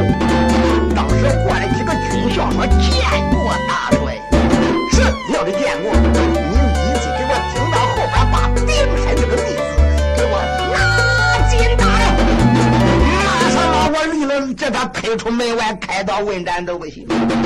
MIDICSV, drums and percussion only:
0, 0, Header, 1, 2, 480
1, 0, Start_track
1, 0, Key_signature, 1, "major"
1, 0, Tempo, 403497
1, 579, Time_signature, 4, 2, 24, 8
1, 16503, End_track
2, 0, Start_track
2, 0, Title_t, "Drums"
2, 107, Note_on_c, 9, 60, 32
2, 107, Note_on_c, 9, 61, 79
2, 110, Note_on_c, 9, 70, 27
2, 226, Note_off_c, 9, 60, 0
2, 226, Note_off_c, 9, 61, 0
2, 229, Note_off_c, 9, 70, 0
2, 340, Note_on_c, 9, 70, 76
2, 352, Note_on_c, 9, 60, 35
2, 459, Note_off_c, 9, 70, 0
2, 471, Note_off_c, 9, 60, 0
2, 579, Note_on_c, 9, 70, 89
2, 590, Note_on_c, 9, 60, 67
2, 698, Note_off_c, 9, 70, 0
2, 709, Note_off_c, 9, 60, 0
2, 825, Note_on_c, 9, 70, 31
2, 834, Note_on_c, 9, 60, 35
2, 944, Note_off_c, 9, 70, 0
2, 953, Note_off_c, 9, 60, 0
2, 1062, Note_on_c, 9, 70, 31
2, 1077, Note_on_c, 9, 60, 66
2, 1181, Note_off_c, 9, 70, 0
2, 1196, Note_off_c, 9, 60, 0
2, 1294, Note_on_c, 9, 70, 74
2, 1316, Note_on_c, 9, 60, 38
2, 1413, Note_off_c, 9, 70, 0
2, 1435, Note_off_c, 9, 60, 0
2, 1534, Note_on_c, 9, 70, 92
2, 1551, Note_on_c, 9, 60, 69
2, 1653, Note_off_c, 9, 70, 0
2, 1670, Note_off_c, 9, 60, 0
2, 1776, Note_on_c, 9, 70, 25
2, 1895, Note_off_c, 9, 70, 0
2, 2017, Note_on_c, 9, 70, 30
2, 2033, Note_on_c, 9, 60, 33
2, 2033, Note_on_c, 9, 61, 75
2, 2136, Note_off_c, 9, 70, 0
2, 2152, Note_off_c, 9, 60, 0
2, 2152, Note_off_c, 9, 61, 0
2, 2260, Note_on_c, 9, 70, 76
2, 2269, Note_on_c, 9, 60, 37
2, 2379, Note_off_c, 9, 70, 0
2, 2388, Note_off_c, 9, 60, 0
2, 2503, Note_on_c, 9, 70, 100
2, 2505, Note_on_c, 9, 60, 60
2, 2622, Note_off_c, 9, 70, 0
2, 2624, Note_off_c, 9, 60, 0
2, 2748, Note_on_c, 9, 70, 28
2, 2750, Note_on_c, 9, 60, 37
2, 2867, Note_off_c, 9, 70, 0
2, 2869, Note_off_c, 9, 60, 0
2, 2987, Note_on_c, 9, 60, 61
2, 2991, Note_on_c, 9, 70, 32
2, 3106, Note_off_c, 9, 60, 0
2, 3110, Note_off_c, 9, 70, 0
2, 3230, Note_on_c, 9, 60, 38
2, 3230, Note_on_c, 9, 70, 69
2, 3349, Note_off_c, 9, 60, 0
2, 3349, Note_off_c, 9, 70, 0
2, 3464, Note_on_c, 9, 70, 92
2, 3469, Note_on_c, 9, 60, 69
2, 3583, Note_off_c, 9, 70, 0
2, 3588, Note_off_c, 9, 60, 0
2, 3703, Note_on_c, 9, 70, 27
2, 3822, Note_off_c, 9, 70, 0
2, 3942, Note_on_c, 9, 70, 29
2, 3947, Note_on_c, 9, 60, 33
2, 3947, Note_on_c, 9, 61, 77
2, 4061, Note_off_c, 9, 70, 0
2, 4066, Note_off_c, 9, 60, 0
2, 4066, Note_off_c, 9, 61, 0
2, 4181, Note_on_c, 9, 70, 79
2, 4189, Note_on_c, 9, 60, 37
2, 4300, Note_off_c, 9, 70, 0
2, 4308, Note_off_c, 9, 60, 0
2, 4659, Note_on_c, 9, 70, 110
2, 4671, Note_on_c, 9, 61, 100
2, 4778, Note_off_c, 9, 70, 0
2, 4790, Note_off_c, 9, 61, 0
2, 5138, Note_on_c, 9, 70, 107
2, 5143, Note_on_c, 9, 61, 111
2, 5257, Note_off_c, 9, 70, 0
2, 5262, Note_off_c, 9, 61, 0
2, 5381, Note_on_c, 9, 61, 99
2, 5384, Note_on_c, 9, 70, 112
2, 5500, Note_off_c, 9, 61, 0
2, 5503, Note_off_c, 9, 70, 0
2, 5859, Note_on_c, 9, 61, 103
2, 5861, Note_on_c, 9, 70, 90
2, 5978, Note_off_c, 9, 61, 0
2, 5980, Note_off_c, 9, 70, 0
2, 6343, Note_on_c, 9, 70, 96
2, 6346, Note_on_c, 9, 56, 98
2, 6462, Note_off_c, 9, 70, 0
2, 6465, Note_off_c, 9, 56, 0
2, 6587, Note_on_c, 9, 70, 31
2, 6706, Note_off_c, 9, 70, 0
2, 6824, Note_on_c, 9, 70, 32
2, 6835, Note_on_c, 9, 56, 68
2, 6943, Note_off_c, 9, 70, 0
2, 6954, Note_off_c, 9, 56, 0
2, 7064, Note_on_c, 9, 56, 81
2, 7064, Note_on_c, 9, 70, 82
2, 7183, Note_off_c, 9, 56, 0
2, 7183, Note_off_c, 9, 70, 0
2, 7304, Note_on_c, 9, 70, 95
2, 7314, Note_on_c, 9, 56, 109
2, 7423, Note_off_c, 9, 70, 0
2, 7433, Note_off_c, 9, 56, 0
2, 7554, Note_on_c, 9, 70, 28
2, 7673, Note_off_c, 9, 70, 0
2, 7790, Note_on_c, 9, 70, 29
2, 7797, Note_on_c, 9, 56, 64
2, 7909, Note_off_c, 9, 70, 0
2, 7916, Note_off_c, 9, 56, 0
2, 8030, Note_on_c, 9, 70, 78
2, 8149, Note_off_c, 9, 70, 0
2, 8268, Note_on_c, 9, 70, 105
2, 8269, Note_on_c, 9, 56, 92
2, 8387, Note_off_c, 9, 70, 0
2, 8388, Note_off_c, 9, 56, 0
2, 8511, Note_on_c, 9, 70, 31
2, 8630, Note_off_c, 9, 70, 0
2, 8746, Note_on_c, 9, 70, 32
2, 8749, Note_on_c, 9, 56, 70
2, 8865, Note_off_c, 9, 70, 0
2, 8868, Note_off_c, 9, 56, 0
2, 8986, Note_on_c, 9, 70, 78
2, 8989, Note_on_c, 9, 56, 80
2, 9105, Note_off_c, 9, 70, 0
2, 9108, Note_off_c, 9, 56, 0
2, 9226, Note_on_c, 9, 56, 101
2, 9226, Note_on_c, 9, 70, 86
2, 9345, Note_off_c, 9, 56, 0
2, 9345, Note_off_c, 9, 70, 0
2, 9467, Note_on_c, 9, 70, 25
2, 9586, Note_off_c, 9, 70, 0
2, 9712, Note_on_c, 9, 70, 31
2, 9714, Note_on_c, 9, 56, 67
2, 9831, Note_off_c, 9, 70, 0
2, 9833, Note_off_c, 9, 56, 0
2, 9957, Note_on_c, 9, 70, 81
2, 10076, Note_off_c, 9, 70, 0
2, 10187, Note_on_c, 9, 56, 92
2, 10194, Note_on_c, 9, 70, 101
2, 10306, Note_off_c, 9, 56, 0
2, 10313, Note_off_c, 9, 70, 0
2, 10435, Note_on_c, 9, 70, 32
2, 10554, Note_off_c, 9, 70, 0
2, 10674, Note_on_c, 9, 56, 68
2, 10678, Note_on_c, 9, 70, 34
2, 10793, Note_off_c, 9, 56, 0
2, 10797, Note_off_c, 9, 70, 0
2, 10908, Note_on_c, 9, 56, 79
2, 10915, Note_on_c, 9, 70, 82
2, 11027, Note_off_c, 9, 56, 0
2, 11034, Note_off_c, 9, 70, 0
2, 11150, Note_on_c, 9, 70, 98
2, 11151, Note_on_c, 9, 56, 103
2, 11269, Note_off_c, 9, 70, 0
2, 11270, Note_off_c, 9, 56, 0
2, 11389, Note_on_c, 9, 70, 26
2, 11508, Note_off_c, 9, 70, 0
2, 11631, Note_on_c, 9, 70, 28
2, 11634, Note_on_c, 9, 56, 68
2, 11750, Note_off_c, 9, 70, 0
2, 11753, Note_off_c, 9, 56, 0
2, 11867, Note_on_c, 9, 70, 81
2, 11986, Note_off_c, 9, 70, 0
2, 12100, Note_on_c, 9, 70, 107
2, 12115, Note_on_c, 9, 56, 101
2, 12219, Note_off_c, 9, 70, 0
2, 12234, Note_off_c, 9, 56, 0
2, 12339, Note_on_c, 9, 70, 31
2, 12458, Note_off_c, 9, 70, 0
2, 12580, Note_on_c, 9, 70, 33
2, 12596, Note_on_c, 9, 56, 74
2, 12699, Note_off_c, 9, 70, 0
2, 12715, Note_off_c, 9, 56, 0
2, 12826, Note_on_c, 9, 70, 80
2, 12827, Note_on_c, 9, 56, 76
2, 12945, Note_off_c, 9, 70, 0
2, 12946, Note_off_c, 9, 56, 0
2, 13063, Note_on_c, 9, 56, 102
2, 13063, Note_on_c, 9, 70, 90
2, 13182, Note_off_c, 9, 56, 0
2, 13182, Note_off_c, 9, 70, 0
2, 13312, Note_on_c, 9, 70, 30
2, 13431, Note_off_c, 9, 70, 0
2, 13545, Note_on_c, 9, 70, 30
2, 13547, Note_on_c, 9, 56, 64
2, 13664, Note_off_c, 9, 70, 0
2, 13666, Note_off_c, 9, 56, 0
2, 13782, Note_on_c, 9, 70, 80
2, 13900, Note_off_c, 9, 70, 0
2, 14022, Note_on_c, 9, 56, 101
2, 14024, Note_on_c, 9, 70, 97
2, 14141, Note_off_c, 9, 56, 0
2, 14143, Note_off_c, 9, 70, 0
2, 14266, Note_on_c, 9, 70, 30
2, 14385, Note_off_c, 9, 70, 0
2, 14508, Note_on_c, 9, 70, 33
2, 14510, Note_on_c, 9, 56, 71
2, 14627, Note_off_c, 9, 70, 0
2, 14629, Note_off_c, 9, 56, 0
2, 14742, Note_on_c, 9, 56, 81
2, 14753, Note_on_c, 9, 70, 71
2, 14861, Note_off_c, 9, 56, 0
2, 14872, Note_off_c, 9, 70, 0
2, 14984, Note_on_c, 9, 56, 101
2, 14994, Note_on_c, 9, 70, 98
2, 15103, Note_off_c, 9, 56, 0
2, 15113, Note_off_c, 9, 70, 0
2, 15234, Note_on_c, 9, 70, 28
2, 15353, Note_off_c, 9, 70, 0
2, 15459, Note_on_c, 9, 56, 64
2, 15468, Note_on_c, 9, 70, 28
2, 15578, Note_off_c, 9, 56, 0
2, 15587, Note_off_c, 9, 70, 0
2, 15701, Note_on_c, 9, 70, 81
2, 15820, Note_off_c, 9, 70, 0
2, 15942, Note_on_c, 9, 70, 109
2, 15949, Note_on_c, 9, 56, 99
2, 16061, Note_off_c, 9, 70, 0
2, 16068, Note_off_c, 9, 56, 0
2, 16187, Note_on_c, 9, 70, 31
2, 16306, Note_off_c, 9, 70, 0
2, 16420, Note_on_c, 9, 70, 34
2, 16432, Note_on_c, 9, 56, 69
2, 16503, Note_off_c, 9, 56, 0
2, 16503, Note_off_c, 9, 70, 0
2, 16503, End_track
0, 0, End_of_file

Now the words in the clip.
当时过来几个军校说见过大帅，是你要得见过，你立即给我顶到后边，把丁山这个逆子给我拿紧打了，马上把我立了，叫他推出门外，开刀问斩都不行。